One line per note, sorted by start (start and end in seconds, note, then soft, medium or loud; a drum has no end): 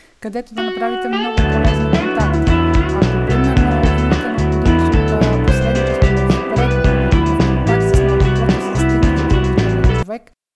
0.58 1.12 F#4 medium
1.13 1.66 A4 medium
1.37 1.60 D2 loud
1.37 1.65 D3 medium
1.37 1.65 F#3 medium
1.37 1.65 B3 medium
1.37 1.64 E4 medium
1.37 kick loud
1.37 closed hi-hat medium
1.52 closed hi-hat soft
1.65 1.98 D2 medium
1.65 1.92 F#3 soft
1.65 1.92 B3 soft
1.65 1.92 E4 soft
1.65 1.92 A4 medium
1.65 kick medium
1.65 closed hi-hat medium
1.80 closed hi-hat medium
1.93 2.20 D3 medium
1.93 2.20 F#3 medium
1.93 2.19 B3 medium
1.93 2.18 E4 medium
1.93 2.44 F#4 medium
1.93 snare medium
2.19 2.41 D2 medium
2.19 2.46 F#3 soft
2.19 2.46 B3 soft
2.19 2.47 E4 soft
2.19 closed hi-hat medium
2.34 closed hi-hat soft
2.47 2.75 E2 medium
2.47 2.74 D3 medium
2.47 2.75 F#3 medium
2.47 2.74 B3 medium
2.47 2.73 E4 medium
2.47 2.76 E4 medium
2.47 kick medium
2.47 closed hi-hat medium
2.73 2.97 D2 medium
2.73 3.01 F#3 soft
2.73 3.01 B3 soft
2.73 3.02 E4 soft
2.73 3.32 F#4 medium
2.73 kick medium
2.73 closed hi-hat medium
2.89 closed hi-hat soft
3.01 3.24 B1 medium
3.01 3.29 D3 soft
3.01 3.29 F#3 medium
3.01 3.28 B3 medium
3.01 3.26 E4 medium
3.01 snare loud
3.28 3.51 C2 medium
3.28 3.55 F#3 soft
3.28 3.56 B3 soft
3.28 3.56 E4 soft
3.28 3.83 A4 medium
3.28 closed hi-hat medium
3.44 closed hi-hat soft
3.56 3.78 D2 loud
3.56 3.83 D3 medium
3.56 3.84 F#3 medium
3.56 3.83 B3 medium
3.56 3.82 E4 medium
3.56 kick loud
3.56 closed hi-hat medium
3.71 closed hi-hat soft
3.83 4.16 D2 medium
3.83 4.10 F#3 soft
3.83 4.10 B3 soft
3.83 4.11 E4 soft
3.83 4.12 A4 medium
3.83 kick medium
3.83 closed hi-hat medium
3.98 closed hi-hat soft
4.10 4.38 D3 medium
4.10 4.38 F#3 medium
4.10 4.38 B3 medium
4.10 4.37 E4 medium
4.10 4.68 F#4 medium
4.10 snare medium
4.38 4.60 D2 medium
4.38 4.65 F#3 soft
4.38 4.65 B3 soft
4.38 4.65 E4 soft
4.38 closed hi-hat medium
4.52 closed hi-hat soft
4.65 4.87 E2 medium
4.65 4.93 D3 medium
4.65 4.93 F#3 medium
4.65 4.92 B3 medium
4.65 4.91 E4 medium
4.65 4.92 E4 medium
4.65 kick medium
4.65 closed hi-hat medium
4.79 closed hi-hat soft
4.92 5.15 D2 medium
4.92 5.20 F#3 soft
4.92 5.20 B3 soft
4.92 5.20 E4 soft
4.92 5.45 A4 loud
4.92 kick medium
4.92 closed hi-hat medium
5.08 closed hi-hat soft
5.20 5.42 B1 medium
5.20 5.47 D3 medium
5.20 5.48 F#3 soft
5.20 5.47 B3 medium
5.20 5.46 E4 medium
5.20 snare medium
5.33 closed hi-hat soft
5.47 5.91 C2 medium
5.47 5.74 G3 soft
5.47 5.75 B3 soft
5.47 5.75 E4 soft
5.47 6.04 C5 loud
5.47 kick loud
5.47 closed hi-hat medium
5.61 closed hi-hat soft
5.75 6.02 C3 medium
5.75 6.02 G3 medium
5.75 6.01 B3 medium
5.75 6.00 E4 medium
5.75 closed hi-hat medium
5.90 closed hi-hat soft
6.01 6.35 C2 medium
6.01 6.29 G3 soft
6.01 6.29 B3 soft
6.01 6.29 E4 soft
6.01 6.59 G4 medium
6.01 kick medium
6.01 closed hi-hat medium
6.17 closed hi-hat soft
6.29 6.57 C3 medium
6.29 6.57 G3 medium
6.29 6.56 B3 medium
6.29 6.55 E4 medium
6.29 snare medium
6.56 6.79 C2 medium
6.56 6.84 G3 soft
6.56 6.84 B3 soft
6.56 6.84 E4 soft
6.56 7.14 B4 loud
6.56 closed hi-hat medium
6.71 closed hi-hat soft
6.84 7.06 C2 medium
6.84 7.12 C3 medium
6.84 7.12 G3 medium
6.84 7.11 B3 medium
6.84 7.11 E4 medium
6.84 kick medium
6.84 closed hi-hat medium
7.11 7.34 D2 medium
7.11 7.38 G3 soft
7.11 7.39 B3 soft
7.11 7.39 E4 soft
7.11 7.63 E4 medium
7.11 kick loud
7.11 closed hi-hat medium
7.26 closed hi-hat medium
7.39 7.61 C2 medium
7.39 7.66 C3 medium
7.39 7.66 G3 medium
7.39 7.66 B3 medium
7.39 7.65 E4 medium
7.39 snare loud
7.66 7.88 A1 medium
7.66 7.93 G3 soft
7.66 7.94 B3 medium
7.66 7.94 E4 medium
7.66 8.18 G4 medium
7.66 closed hi-hat medium
7.80 closed hi-hat soft
7.94 8.16 C2 loud
7.94 8.21 C3 medium
7.94 8.21 G3 medium
7.94 8.21 B3 medium
7.94 8.20 E4 medium
7.94 kick medium
7.94 closed hi-hat medium
8.08 closed hi-hat soft
8.20 8.53 C2 medium
8.20 8.47 G3 soft
8.20 8.48 B3 soft
8.20 8.48 E4 medium
8.20 kick medium
8.20 closed hi-hat medium
8.25 8.74 F#4 medium
8.36 closed hi-hat soft
8.48 8.75 C3 medium
8.48 8.76 G3 medium
8.48 8.74 B3 medium
8.48 8.73 E4 medium
8.48 snare medium
8.74 8.97 C2 medium
8.74 9.01 G3 soft
8.74 9.02 B3 soft
8.74 9.02 E4 soft
8.74 closed hi-hat medium
8.79 9.28 E4 medium
8.89 closed hi-hat soft
9.02 9.25 D2 medium
9.02 9.30 C3 medium
9.02 9.30 G3 medium
9.02 9.29 B3 medium
9.02 9.28 E4 medium
9.02 kick medium
9.02 closed hi-hat medium
9.17 snare soft
9.17 closed hi-hat soft
9.29 9.52 C2 medium
9.29 9.57 G3 soft
9.29 9.57 B3 soft
9.29 9.57 E4 soft
9.29 kick medium
9.29 closed hi-hat medium
9.33 9.88 F#4 medium
9.44 closed hi-hat medium
9.57 9.79 A1 medium
9.57 9.84 C3 medium
9.57 9.85 G3 medium
9.57 9.85 B3 medium
9.57 9.83 E4 medium
9.57 snare medium
9.69 closed hi-hat soft
9.84 10.03 B1 medium
9.84 10.03 G3 soft
9.84 10.03 B3 soft
9.84 10.03 E4 medium
9.84 kick medium
9.84 closed hi-hat medium
9.89 10.03 A4 medium
9.98 closed hi-hat soft